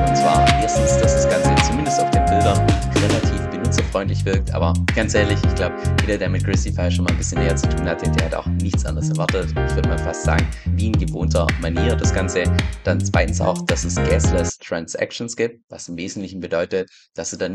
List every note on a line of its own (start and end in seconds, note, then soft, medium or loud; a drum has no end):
0.00 0.14 C#3 loud
0.00 3.19 C#3 medium
0.00 0.50 G#3 medium
0.00 3.19 G#3 medium
0.00 0.50 C4 medium
0.00 0.50 C#4 medium
0.00 0.50 F4 medium
0.00 3.19 F4 medium
0.00 0.50 A#4 medium
0.00 0.77 F5 loud
0.07 closed hi-hat medium
0.07 shaker soft
0.20 open hi-hat medium
0.20 shaker medium
0.35 0.45 C#2 medium
0.35 closed hi-hat medium
0.35 shaker medium
0.48 0.59 C#3 loud
0.48 kick loud
0.48 clap loud
0.48 shaker medium
0.62 closed hi-hat medium
0.62 shaker medium
0.75 0.86 C#2 loud
0.75 1.44 C#5 loud
0.75 open hi-hat medium
0.75 shaker medium
0.89 1.00 C2 medium
0.89 closed hi-hat medium
0.89 shaker medium
1.03 1.25 C#2 loud
1.03 1.24 G#3 medium
1.03 1.24 C4 medium
1.03 1.24 C#4 medium
1.03 1.25 F4 medium
1.03 1.25 G4 medium
1.03 kick loud
1.03 shaker medium
1.17 closed hi-hat medium
1.17 shaker medium
1.31 open hi-hat medium
1.31 shaker soft
1.44 1.55 C#2 medium
1.44 1.80 G#3 medium
1.44 1.80 C4 medium
1.44 1.80 C#4 medium
1.44 1.80 F4 medium
1.44 1.80 G#4 medium
1.44 1.83 G#5 loud
1.44 closed hi-hat medium
1.44 shaker medium
1.58 kick loud
1.58 clap loud
1.58 shaker medium
1.72 closed hi-hat medium
1.72 shaker medium
1.86 2.11 F5 loud
1.86 open hi-hat medium
1.86 shaker medium
1.99 closed hi-hat medium
1.99 shaker medium
2.13 2.70 G#3 medium
2.13 2.70 C4 medium
2.13 2.70 C#4 medium
2.13 2.70 F4 medium
2.13 2.70 G#4 medium
2.13 2.92 F5 loud
2.13 kick loud
2.13 shaker medium
2.27 2.38 F2 medium
2.27 closed hi-hat medium
2.27 shaker medium
2.41 2.51 F1 medium
2.41 open hi-hat medium
2.41 shaker medium
2.54 2.76 G#1 medium
2.54 closed hi-hat medium
2.54 shaker medium
2.69 kick loud
2.69 snare medium
2.69 shaker medium
2.82 2.93 C2 medium
2.82 closed hi-hat medium
2.82 shaker medium
2.96 3.17 G1 medium
2.96 snare loud
2.96 open hi-hat medium
2.96 shaker medium
3.09 snare loud
3.09 closed hi-hat medium
3.09 shaker medium
3.23 3.45 F1 loud
3.23 3.80 G#3 medium
3.23 3.80 C4 medium
3.23 3.80 F4 medium
3.23 3.80 G4 medium
3.23 kick loud
3.37 closed hi-hat soft
3.65 3.86 F1 medium
3.65 closed hi-hat medium
3.78 finger snap loud
3.78 kick loud
3.92 closed hi-hat soft
4.06 4.27 G1 medium
4.20 closed hi-hat medium
4.33 kick loud
4.47 4.58 F1 medium
4.47 closed hi-hat soft
4.61 4.82 F2 loud
4.75 closed hi-hat medium
4.88 finger snap loud
4.88 kick loud
5.02 5.13 F1 medium
5.02 closed hi-hat medium
5.16 5.26 F1 medium
5.16 5.30 G#3 medium
5.16 5.30 C4 medium
5.16 5.30 F4 medium
5.16 5.30 G4 loud
5.30 5.40 G1 medium
5.30 closed hi-hat medium
5.43 6.00 G#3 medium
5.43 6.00 C4 medium
5.43 6.01 F4 medium
5.43 6.01 G4 medium
5.43 kick loud
5.58 closed hi-hat soft
5.85 6.06 F1 medium
5.85 closed hi-hat medium
5.98 finger snap loud
5.98 kick loud
6.12 closed hi-hat soft
6.26 6.47 G1 medium
6.40 closed hi-hat medium
6.54 kick loud
6.67 6.78 F1 medium
6.67 closed hi-hat soft
6.81 7.02 F2 loud
6.95 closed hi-hat medium
7.08 7.30 F1 medium
7.08 finger snap loud
7.08 kick loud
7.22 closed hi-hat medium
7.36 7.57 C#2 medium
7.36 7.50 G#3 medium
7.36 7.50 C4 medium
7.36 7.50 F4 medium
7.36 7.50 G4 loud
7.50 closed hi-hat medium
7.63 7.85 D#2 loud
7.63 8.20 A#3 medium
7.63 8.20 D#4 medium
7.63 8.21 F4 medium
7.63 8.21 G4 medium
7.63 kick loud
7.78 closed hi-hat medium
8.05 8.26 D#2 medium
8.05 closed hi-hat medium
8.18 finger snap loud
8.18 kick loud
8.32 closed hi-hat soft
8.46 8.67 F2 medium
8.60 closed hi-hat medium
8.74 kick loud
8.88 8.98 D#2 medium
8.88 closed hi-hat soft
9.02 9.23 D#3 medium
9.15 closed hi-hat medium
9.29 finger snap loud
9.29 kick loud
9.42 9.53 D#2 medium
9.42 closed hi-hat medium
9.56 9.67 C2 medium
9.56 9.71 A#3 medium
9.56 9.71 D#4 medium
9.56 9.71 F4 medium
9.56 9.71 G4 loud
9.70 9.81 C#2 medium
9.70 closed hi-hat medium
9.83 10.05 D#2 loud
9.83 10.41 A#3 medium
9.83 10.41 D#4 medium
9.83 10.41 F4 medium
9.83 10.41 G4 medium
9.83 kick loud
9.98 closed hi-hat soft
10.25 10.46 D#2 loud
10.25 closed hi-hat medium
10.39 finger snap loud
10.39 kick loud
10.52 closed hi-hat soft
10.66 10.88 F2 medium
10.80 closed hi-hat medium
10.94 11.15 D#3 medium
10.94 kick loud
11.08 closed hi-hat soft
11.21 11.53 D#2 medium
11.35 closed hi-hat medium
11.49 finger snap loud
11.49 kick loud
11.62 11.73 D#2 medium
11.62 closed hi-hat medium
11.76 11.98 D#2 medium
11.76 11.91 A#3 medium
11.76 11.91 D#4 medium
11.76 11.91 F4 medium
11.76 11.91 G4 loud
11.90 closed hi-hat medium
12.04 12.25 F2 loud
12.04 12.61 G#3 medium
12.04 12.61 C4 medium
12.04 12.61 F4 medium
12.04 12.61 G4 medium
12.04 kick loud
12.18 closed hi-hat soft
12.45 12.67 F2 medium
12.45 closed hi-hat medium
12.59 finger snap loud
12.59 kick loud
12.73 closed hi-hat soft
12.87 13.08 G2 loud
13.00 closed hi-hat medium
13.14 kick loud
13.28 13.43 F2 medium
13.28 closed hi-hat soft
13.42 13.63 F3 medium
13.56 closed hi-hat medium
13.69 finger snap loud
13.69 kick loud
13.82 13.94 F2 medium
13.82 closed hi-hat medium
13.96 14.07 C#2 medium
13.96 14.11 G#3 medium
13.96 14.11 C4 medium
13.96 14.11 F4 medium
13.96 14.11 A#4 loud
14.10 14.21 D#2 medium
14.10 closed hi-hat medium
14.24 14.46 F2 loud
14.24 14.50 G#3 medium
14.24 14.50 C4 medium
14.24 14.50 F4 medium
14.24 14.50 G#4 loud
14.24 kick loud
14.38 closed hi-hat soft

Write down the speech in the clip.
Und zwar erstens, dass das Ganze zumindest auf den Bildern relativ benutzerfreundlich wirkt. Aber ganz ehrlich, ich glaube, jeder, der mit Grisify schon mal ein bisschen näher zu tun hatte, der hat auch nichts anderes erwartet. Ich würde mal fast sagen, wie in gewohnter Manier das Ganze. Dann zweitens auch, dass es gasless Transactions gibt, was im Wesentlichen bedeutet, dass du dann